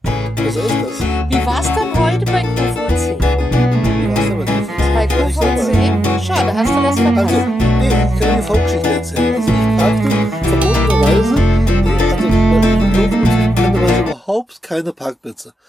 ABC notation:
X:1
M:3/4
L:1/8
Q:"Swing" 1/4=192
K:A
V:1 name="Steel-string acoustic guitar"
z6 | z6 | z6 | z6 |
z6 | z6 | z6 | z6 |
z6 | z6 | z6 | z =G2 A G2 |
[K:F] z6 | z6 | z6 |]
V:2 name="Steel-string acoustic guitar"
[C,E,A,CG] z [C,E,A,CG] [A,CG] [C,E,A,CG] [A,CG] | [D,F,A,CF] z [D,F,A,CF] [A,CF] [D,F,A,CF] [A,CF] | [D,=F,_B,DA] z [D,F,B,DA] [B,DA] [D,F,B,DA] [B,DA] | [E,B,DG] z [E,B,DG] [B,DG] [E,B,DG] [B,DG] |
[C,E,A,CG] z [C,E,A,CG] z [C,E,A,CG] z | [C,G,B,^EG] z [C,G,B,EG] z [C,G,B,EG] z | [C,E,A,CF] z [C,E,A,CF] z [C,E,A,CF] z | [C,E,^A,CF] z [C,E,A,CF] z [C,E,A,CF] z |
[B,,F,A,DF] z [B,,F,A,DF] z [B,,F,A,DF] z | [E,B,DG] z [E,B,DG] z [E,B,DG] z | [C,E,A,CG] z [C,E,A,CG] z [C,E,A,CG] z | [=C,=G,_B,E=G] z [C,G,B,EG] z [C,G,B,EG] z |
[K:F] [F,CDA] z [F,CDA] [CDA] [F,CDA] [CDA] | [F,C_EA] z [F,CEA] [CEA] [F,CEA] [CEA] | [D,F,B,DA] z [D,F,B,DA] [B,DA] [D,F,B,DA] [B,DA] |]
V:3 name="Cello" clef=bass
z6 | z6 | z6 | z4 B, A,- |
A, G,2 F, G, =F,- | =F,2 z2 B, A,- | A, G,2 F,2 A, | C2 ^A,2 B, =A,- |
A, G,2 F, G, E,- | E,2 z2 B, A,- | A,3 G,2 E,- | E,3 =G,2 _B, |
[K:F] A,2 G, F,2 A,- | A,3 G,2 B, | A,2 G, F,2 E, |]
V:4 name="Upright bass" clef=bass
A,,,6 | D,,6 | _B,,,6 | E,,2 C,,2 B,,,2 |
A,,,6 | C,,6 | F,,6 | F,,6 |
B,,,6 | E,,6 | A,,,6 | =C,,6 |
[K:F] F,,,6 | F,,,6 | B,,,6 |]